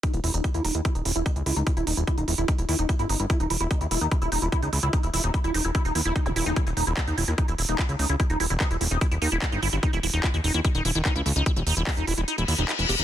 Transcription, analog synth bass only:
\new Staff \with { instrumentName = "Analog synth bass" } { \clef bass \time 4/4 \tempo 4 = 147 r16 ees,,16 ees,,16 ees,,16 r16 ees,16 ees,,16 ees,16 r16 ees,,16 ees,,16 ees,,16 r16 des,16 des,16 des,16 | r16 ees,,16 ees,,16 ees,,16 r16 ees,,16 ees,,16 ees,,16 r16 ees,,16 ees,16 ees,,16 r16 g,,16 g,,16 g,,16 | r16 ees,,16 ees,,16 ees,,16 r16 ees,16 ees,,16 ees,16 r16 ees,,16 ees,,16 ees,,16 r16 des,16 des,16 des,16 | r16 ees,,16 ees,,16 ees,,16 r16 ees,,16 ees,,16 ees,,16 r16 ees,,16 ees,16 ees,,16 r16 ees,,16 ees,,16 ees,,16 |
r16 ees,,16 ees,,16 ees,,16 r16 ees,16 ees,,16 ees,16 r16 ees,,16 ees,,16 ees,,16 r16 des,16 des,16 des,16 | r16 ees,,16 ees,,16 ees,,16 r16 ees,,16 ees,,16 ees,,16 r16 ees,,16 ees,16 ees,,16 r16 g,,16 g,,16 g,,16 | r16 ees,,16 ees,,16 ees,,16 r16 ees,16 ees,,16 ees,16 r16 ees,,16 ees,,16 ees,,16 r16 des,16 des,16 des,16 | r16 ees,,16 ees,,16 ees,,16 r16 ees,,16 ees,,16 ees,,16 r16 ees,,16 ees,16 ees,,16 r16 fes,,16 fes,,16 fes,,16 | }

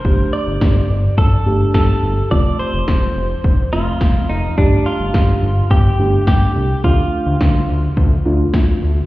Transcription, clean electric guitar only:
\new Staff \with { instrumentName = "Clean electric guitar" } { \time 4/4 \key f \mixolydian \tempo 4 = 106 c''8 d''4. a'4 a'4 | d''8 c''2 f'4 ees'8 | d'8 f'4. g'4 g'4 | f'2.~ f'8 r8 | }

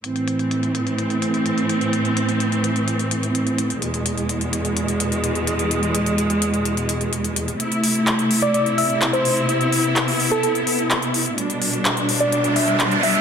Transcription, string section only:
\new Staff \with { instrumentName = "String section" } { \clef bass \time 4/4 \key a \minor \tempo 4 = 127 << { <a, c'>1~ | <a, c'>1 | <e, gis>1~ | <e, gis>1 |
<c e'>1~ | <c e'>1 | <b, d'>1 | } \\ { e1~ | e1 | b,1~ | b,1 |
a1 | b1 | g1 | } >> }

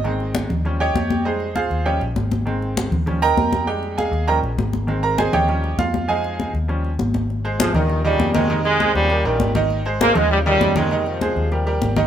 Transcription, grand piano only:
<<
  \new Staff \with { instrumentName = "Grand piano" } { \time 4/4 \key aes \major \tempo 4 = 199 ees''4 r4. <g' des'' ees'' g''>4. | <ees' aes' c'' ees''>4 <f' aes' c'' f''>4 <g' des'' ees'' g''>8 r4. | r2 r8 <bes' ees'' g'' bes''>4. | <g' g''>4 <aes' ees'' f'' aes''>4 <bes' ees'' g'' bes''>8 r4. |
r8 <bes' bes''>8 <aes' c'' ees'' aes''>8 <g' des'' ees'' g''>4. <f' f''>4 | <aes' ees'' f'' aes''>4. r2 r8 | r8 <aes aes' c''>8 <aes aes' c''>8 <ees ees' ees''>4 <ees ees' ees''>4 <ees ees' ees''>8 | <ees ees' ees''>4 <aes aes' c''>4 <g g' bes'>8 <g g' bes'>4 <ees ees' ees''>8~ |
<ees ees' ees''>8 <aes aes' c''>8 <aes aes' c''>8 <ees ees' ees''>4 <ees ees' ees''>4 <ees ees' ees''>8 | <ees ees' ees''>4 <aes aes' c''>4 <g g' bes'>8 <g g' bes'>4 <ees ees' ees''>8 | }
  \new Staff \with { instrumentName = "Grand piano" } { \clef bass \time 4/4 \key aes \major <ees aes c'>4. r8 <f g des'>8 r4. | <g aes>8 r4. <f g des'>8 r4. | <ees aes c'>4. r8 <f g des'>8 r4. | <g aes ees'>4. r8 <f g des'>8 r4. |
<ees aes c'>2 <f g des'>8 r4. | <f aes ees'>4. r8 <f g des'>8 r4. | r1 | r1 |
r1 | r1 | }
>>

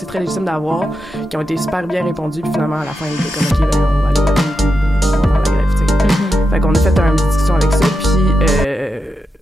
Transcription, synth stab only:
\new Staff \with { instrumentName = "Synth stab" } { \time 4/4 \key g \minor \tempo 4 = 139 r8 <d a f'>16 r8. <d a f'>16 <d a f'>16 r8 <d a f'>16 r8. <d a f'>16 r16 | r8 <d a f'>16 r8. <d a f'>16 <d a f'>16 r2 | r8 <g d' bes'>16 r8. <g d' bes'>16 <g d' bes'>16 r8 <g d' bes'>16 r8. <g d' bes'>8~ | <g d' bes'>8 <g d' bes'>16 r8. <g d' bes'>16 <g d' bes'>16 r8 <g d' bes'>16 r8. <g d' bes'>8~ |
<g d' bes'>8 <g d' bes'>16 r8. <g d' bes'>16 <g d' bes'>16 r8 <g d' bes'>16 r8. <g d' bes'>8 | }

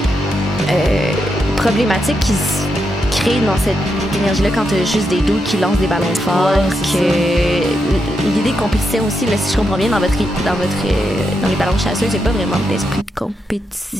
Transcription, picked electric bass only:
\new Staff \with { instrumentName = "Picked electric bass" } { \clef bass \time 4/4 \key g \major \tempo 4 = 110 g,,8 g,,8 g,,4 g,,8 g,,8 d,8 d,8 | g,,8 g,,8 g,,4 g,,8 g,,8 d,8 d,8 | d,8 d,8 d,8 d,8 a,8 d,8 a,8 d8 | d,8 d,8 d,8 d,8 d,8 a,,8 d,8 a,,8 |
g,,8 g,,8 g,,8 g,,8 d,8 g,,8 d,8 g,8 | g,,8 g,,8 g,,8 g,,8 g,,8 d,8 g,,8 cis,8 | }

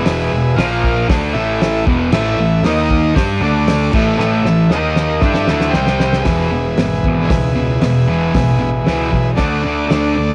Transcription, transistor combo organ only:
\new Staff \with { instrumentName = "Transistor combo organ" } { \time 4/4 \key a \lydian \tempo 4 = 116 <gis' b' e''>4 <eis' ais' eis''>4 r8 <e' a' e''>4 r8 | <e' a' e''>4 <dis' ais' dis''>4 r8 <d' a' d''>4 <e' a' e''>8~ | <e' a' e''>4 <dis' ais' dis''>4 <e' a' e''>4 <g' c'' g''>4 | <gis' b' e''>1~ |
<gis' b' e''>2 <d' a' d''>4 <d' a' d''>4 | }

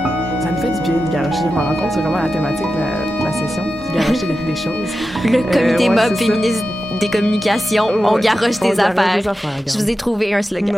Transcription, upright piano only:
\new Staff \with { instrumentName = "Upright piano" } { \time 3/4 \key b \major \tempo 4 = 94 << { dis'''2~ dis'''8 gis''8 | fis''8 gis''4. b''4 | ais''2~ ais''8 r8 | <b,, b, b dis' fis' dis'' b''>2.~ |
<b,, b, b dis' fis' dis'' b''>2. | } \\ { b,,16 dis'16 b'16 dis'16 cis'16 dis'16 b'16 dis'16 b'16 dis'16 b'16 dis'16 | b,,16 dis'16 b'16 dis'16 cis'16 dis'16 b'16 dis'16 b'16 dis'16 b'16 dis'16 | b,,16 b16 b'16 dis'16 cis'16 dis'16 b'16 dis'16 b'16 dis'16 b'16 dis'16 | r2. |
r2. | } >> }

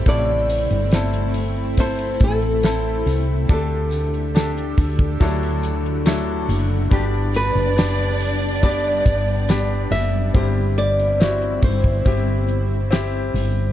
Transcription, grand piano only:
<<
  \new Staff \with { instrumentName = "Grand piano" } { \time 4/4 \key c \lydian \tempo 4 = 70 <c' e' a'>4 <c' e' a'>4 <c' e' a'>4 <c' e' a'>4 | <d' g' a'>4 <d' g' a'>4 <fis a d' e' a'>4 <fis a d' e' a'>4 | <b d' g'>4 <b d' g'>4 <b d' g'>4 <b d' g'>4 | <c' e' g'>4 <c' e' fis'>4 <c' e' g'>4 <c' e' g'>4 | }
  \new Staff \with { instrumentName = "Grand piano" } { \clef bass \time 4/4 \key c \lydian a,4. r2 r8 | d4. r8 d4. r8 | g4. r2 r8 | g,4. r2 r8 | }
>>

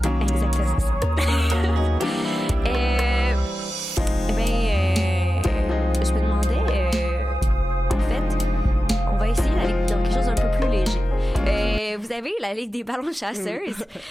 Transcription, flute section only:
\new Staff \with { instrumentName = "Flute section" } { \time 4/4 \key f \phrygian \tempo 4 = 61 << { <des'' ees'''>2 <c'' g'' e'''>2 | <c'' f'' ees'''>1~ | <c'' f'' ees'''>2.~ <c'' f'' ees'''>8 <des'' f'' f'''>8 | } \\ { <bes'' des'''>1 | aes''1~ | aes''2.~ aes''8 bes''8 | } >> }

